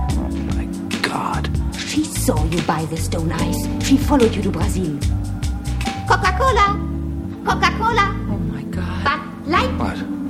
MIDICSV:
0, 0, Header, 1, 5, 480
1, 0, Start_track
1, 0, Key_signature, 2, "major"
1, 0, Tempo, 821918
1, 49, Time_signature, 4, 2, 24, 8
1, 6009, End_track
2, 0, Start_track
2, 0, Title_t, "Tine electric piano"
2, 0, Program_c, 0, 4
2, 0, Control_c, 0, 64, 127
2, 0, Note_on_c, 0, 78, 65
2, 0, Note_on_c, 0, 83, 73
2, 45, Note_on_c, 0, 54, 70
2, 53, Note_on_c, 0, 57, 65
2, 56, Control_c, 0, 64, 0
2, 59, Note_off_c, 0, 83, 0
2, 61, Note_off_c, 0, 78, 0
2, 62, Note_on_c, 0, 61, 64
2, 71, Note_on_c, 0, 63, 71
2, 102, Note_off_c, 0, 63, 0
2, 110, Note_on_c, 0, 64, 74
2, 150, Control_c, 0, 64, 127
2, 1943, Note_off_c, 0, 54, 0
2, 1948, Note_off_c, 0, 57, 0
2, 1952, Note_off_c, 0, 61, 0
2, 1964, Note_on_c, 0, 54, 67
2, 1973, Note_on_c, 0, 57, 70
2, 1976, Note_off_c, 0, 64, 0
2, 1976, Control_c, 0, 64, 0
2, 1983, Note_on_c, 0, 59, 64
2, 1989, Note_on_c, 0, 62, 81
2, 2088, Control_c, 0, 64, 127
2, 3417, Note_on_c, 0, 79, 66
2, 3637, Note_off_c, 0, 79, 0
2, 3662, Note_on_c, 0, 78, 66
2, 3863, Note_off_c, 0, 54, 0
2, 3868, Note_off_c, 0, 57, 0
2, 3873, Note_off_c, 0, 59, 0
2, 3876, Note_off_c, 0, 62, 0
2, 3879, Note_off_c, 0, 78, 0
2, 3889, Note_on_c, 0, 54, 58
2, 3894, Note_on_c, 0, 57, 49
2, 3897, Control_c, 0, 64, 0
2, 3898, Note_on_c, 0, 61, 49
2, 3902, Note_on_c, 0, 63, 49
2, 3937, Note_off_c, 0, 63, 0
2, 3940, Note_on_c, 0, 64, 66
2, 4004, Control_c, 0, 64, 127
2, 4364, Note_off_c, 0, 54, 0
2, 4367, Note_off_c, 0, 57, 0
2, 4371, Note_on_c, 0, 54, 68
2, 4373, Note_off_c, 0, 61, 0
2, 4374, Note_on_c, 0, 57, 54
2, 4376, Control_c, 0, 64, 0
2, 4380, Note_on_c, 0, 60, 58
2, 4384, Note_on_c, 0, 63, 69
2, 4395, Note_off_c, 0, 64, 0
2, 4496, Control_c, 0, 64, 127
2, 4844, Note_off_c, 0, 57, 0
2, 4845, Note_on_c, 0, 53, 49
2, 4850, Note_off_c, 0, 54, 0
2, 4851, Note_on_c, 0, 57, 46
2, 4854, Note_off_c, 0, 60, 0
2, 4854, Note_on_c, 0, 59, 49
2, 4856, Control_c, 0, 64, 0
2, 4857, Note_off_c, 0, 63, 0
2, 4860, Note_on_c, 0, 64, 57
2, 4971, Control_c, 0, 64, 127
2, 5565, Note_on_c, 0, 54, 60
2, 5567, Note_off_c, 0, 53, 0
2, 5570, Note_off_c, 0, 57, 0
2, 5572, Note_off_c, 0, 59, 0
2, 5574, Note_off_c, 0, 64, 0
2, 5574, Note_on_c, 0, 56, 51
2, 5577, Control_c, 0, 64, 0
2, 5580, Note_on_c, 0, 59, 56
2, 5590, Note_on_c, 0, 62, 63
2, 5671, Control_c, 0, 64, 127
2, 6009, Note_off_c, 0, 54, 0
2, 6009, Note_off_c, 0, 56, 0
2, 6009, Note_off_c, 0, 59, 0
2, 6009, Note_off_c, 0, 62, 0
2, 6009, End_track
3, 0, Start_track
3, 0, Title_t, "Fingered electric bass"
3, 0, Program_c, 1, 33
3, 58, Note_on_c, 1, 38, 88
3, 352, Note_off_c, 1, 38, 0
3, 784, Note_on_c, 1, 38, 83
3, 970, Note_off_c, 1, 38, 0
3, 1262, Note_on_c, 1, 33, 100
3, 1450, Note_off_c, 1, 33, 0
3, 1742, Note_on_c, 1, 30, 94
3, 1929, Note_off_c, 1, 30, 0
3, 1979, Note_on_c, 1, 31, 99
3, 2168, Note_off_c, 1, 31, 0
3, 2221, Note_on_c, 1, 31, 92
3, 2409, Note_off_c, 1, 31, 0
3, 2461, Note_on_c, 1, 30, 83
3, 2649, Note_off_c, 1, 30, 0
3, 2696, Note_on_c, 1, 30, 81
3, 2798, Note_off_c, 1, 30, 0
3, 2938, Note_on_c, 1, 31, 83
3, 3127, Note_off_c, 1, 31, 0
3, 3310, Note_on_c, 1, 35, 83
3, 3393, Note_off_c, 1, 35, 0
3, 3549, Note_on_c, 1, 33, 73
3, 3633, Note_off_c, 1, 33, 0
3, 3658, Note_on_c, 1, 37, 94
3, 3847, Note_off_c, 1, 37, 0
3, 3898, Note_on_c, 1, 38, 81
3, 4192, Note_off_c, 1, 38, 0
3, 4380, Note_on_c, 1, 38, 68
3, 4568, Note_off_c, 1, 38, 0
3, 4621, Note_on_c, 1, 33, 73
3, 4859, Note_on_c, 1, 31, 83
3, 4868, Note_off_c, 1, 33, 0
3, 4960, Note_off_c, 1, 31, 0
3, 5102, Note_on_c, 1, 29, 72
3, 5289, Note_off_c, 1, 29, 0
3, 5580, Note_on_c, 1, 28, 83
3, 5769, Note_off_c, 1, 28, 0
3, 6009, End_track
4, 0, Start_track
4, 0, Title_t, "Muted fingered electric bass strokes"
4, 1155, Note_on_c, 9, 29, 50
4, 1213, Note_off_c, 9, 29, 0
4, 4991, Note_on_c, 9, 29, 38
4, 5049, Note_off_c, 9, 29, 0
4, 6009, End_track
5, 0, Start_track
5, 0, Title_t, "Drums"
5, 52, Note_on_c, 9, 36, 107
5, 57, Note_on_c, 9, 42, 72
5, 59, Note_on_c, 9, 82, 66
5, 110, Note_off_c, 9, 36, 0
5, 115, Note_off_c, 9, 42, 0
5, 117, Note_off_c, 9, 82, 0
5, 180, Note_on_c, 9, 82, 41
5, 204, Note_on_c, 9, 38, 42
5, 239, Note_off_c, 9, 82, 0
5, 262, Note_off_c, 9, 38, 0
5, 290, Note_on_c, 9, 36, 89
5, 301, Note_on_c, 9, 42, 59
5, 349, Note_off_c, 9, 36, 0
5, 359, Note_off_c, 9, 42, 0
5, 427, Note_on_c, 9, 82, 42
5, 486, Note_off_c, 9, 82, 0
5, 532, Note_on_c, 9, 26, 60
5, 532, Note_on_c, 9, 82, 63
5, 542, Note_on_c, 9, 42, 91
5, 546, Note_on_c, 9, 38, 122
5, 590, Note_off_c, 9, 26, 0
5, 590, Note_off_c, 9, 82, 0
5, 600, Note_off_c, 9, 42, 0
5, 604, Note_off_c, 9, 38, 0
5, 660, Note_on_c, 9, 82, 45
5, 718, Note_off_c, 9, 82, 0
5, 773, Note_on_c, 9, 82, 42
5, 782, Note_on_c, 9, 42, 60
5, 831, Note_off_c, 9, 82, 0
5, 840, Note_off_c, 9, 42, 0
5, 903, Note_on_c, 9, 36, 89
5, 906, Note_on_c, 9, 82, 35
5, 961, Note_off_c, 9, 36, 0
5, 965, Note_off_c, 9, 82, 0
5, 1008, Note_on_c, 9, 82, 55
5, 1018, Note_on_c, 9, 42, 66
5, 1066, Note_off_c, 9, 82, 0
5, 1076, Note_off_c, 9, 42, 0
5, 1139, Note_on_c, 9, 82, 40
5, 1198, Note_off_c, 9, 82, 0
5, 1258, Note_on_c, 9, 42, 69
5, 1316, Note_off_c, 9, 42, 0
5, 1379, Note_on_c, 9, 82, 47
5, 1385, Note_on_c, 9, 36, 89
5, 1394, Note_on_c, 9, 42, 34
5, 1398, Note_on_c, 9, 38, 28
5, 1438, Note_off_c, 9, 82, 0
5, 1443, Note_off_c, 9, 36, 0
5, 1453, Note_off_c, 9, 42, 0
5, 1457, Note_off_c, 9, 38, 0
5, 1473, Note_on_c, 9, 26, 54
5, 1473, Note_on_c, 9, 82, 57
5, 1501, Note_on_c, 9, 42, 75
5, 1509, Note_on_c, 9, 38, 120
5, 1532, Note_off_c, 9, 26, 0
5, 1532, Note_off_c, 9, 82, 0
5, 1560, Note_off_c, 9, 42, 0
5, 1568, Note_off_c, 9, 38, 0
5, 1627, Note_on_c, 9, 82, 50
5, 1685, Note_off_c, 9, 82, 0
5, 1731, Note_on_c, 9, 42, 57
5, 1789, Note_off_c, 9, 42, 0
5, 1858, Note_on_c, 9, 82, 47
5, 1917, Note_off_c, 9, 82, 0
5, 1977, Note_on_c, 9, 82, 63
5, 1979, Note_on_c, 9, 42, 84
5, 2036, Note_off_c, 9, 82, 0
5, 2037, Note_off_c, 9, 42, 0
5, 2100, Note_on_c, 9, 82, 46
5, 2124, Note_on_c, 9, 38, 44
5, 2158, Note_off_c, 9, 82, 0
5, 2183, Note_off_c, 9, 38, 0
5, 2223, Note_on_c, 9, 42, 72
5, 2281, Note_off_c, 9, 42, 0
5, 2347, Note_on_c, 9, 36, 90
5, 2347, Note_on_c, 9, 82, 42
5, 2405, Note_off_c, 9, 36, 0
5, 2405, Note_off_c, 9, 82, 0
5, 2453, Note_on_c, 9, 26, 57
5, 2453, Note_on_c, 9, 82, 59
5, 2465, Note_on_c, 9, 42, 98
5, 2468, Note_on_c, 9, 38, 122
5, 2511, Note_off_c, 9, 26, 0
5, 2511, Note_off_c, 9, 82, 0
5, 2523, Note_off_c, 9, 42, 0
5, 2527, Note_off_c, 9, 38, 0
5, 2581, Note_on_c, 9, 82, 42
5, 2639, Note_off_c, 9, 82, 0
5, 2692, Note_on_c, 9, 36, 96
5, 2696, Note_on_c, 9, 82, 39
5, 2704, Note_on_c, 9, 42, 61
5, 2709, Note_on_c, 9, 38, 32
5, 2750, Note_off_c, 9, 36, 0
5, 2754, Note_off_c, 9, 82, 0
5, 2763, Note_off_c, 9, 42, 0
5, 2767, Note_off_c, 9, 38, 0
5, 2824, Note_on_c, 9, 82, 36
5, 2882, Note_off_c, 9, 82, 0
5, 2928, Note_on_c, 9, 82, 59
5, 2932, Note_on_c, 9, 36, 95
5, 2938, Note_on_c, 9, 42, 72
5, 2986, Note_off_c, 9, 82, 0
5, 2991, Note_off_c, 9, 36, 0
5, 2996, Note_off_c, 9, 42, 0
5, 3062, Note_on_c, 9, 82, 43
5, 3120, Note_off_c, 9, 82, 0
5, 3170, Note_on_c, 9, 36, 85
5, 3170, Note_on_c, 9, 82, 47
5, 3177, Note_on_c, 9, 42, 72
5, 3228, Note_off_c, 9, 82, 0
5, 3229, Note_off_c, 9, 36, 0
5, 3236, Note_off_c, 9, 42, 0
5, 3300, Note_on_c, 9, 82, 52
5, 3315, Note_on_c, 9, 42, 40
5, 3319, Note_on_c, 9, 38, 33
5, 3358, Note_off_c, 9, 82, 0
5, 3373, Note_off_c, 9, 42, 0
5, 3377, Note_off_c, 9, 38, 0
5, 3392, Note_on_c, 9, 26, 57
5, 3392, Note_on_c, 9, 82, 64
5, 3421, Note_on_c, 9, 42, 75
5, 3429, Note_on_c, 9, 38, 110
5, 3451, Note_off_c, 9, 26, 0
5, 3451, Note_off_c, 9, 82, 0
5, 3479, Note_off_c, 9, 42, 0
5, 3487, Note_off_c, 9, 38, 0
5, 3545, Note_on_c, 9, 82, 46
5, 3604, Note_off_c, 9, 82, 0
5, 3640, Note_on_c, 9, 82, 43
5, 3650, Note_on_c, 9, 42, 64
5, 3699, Note_off_c, 9, 82, 0
5, 3708, Note_off_c, 9, 42, 0
5, 3775, Note_on_c, 9, 82, 49
5, 3785, Note_on_c, 9, 42, 43
5, 3786, Note_on_c, 9, 36, 77
5, 3833, Note_off_c, 9, 82, 0
5, 3843, Note_off_c, 9, 42, 0
5, 3845, Note_off_c, 9, 36, 0
5, 6009, End_track
0, 0, End_of_file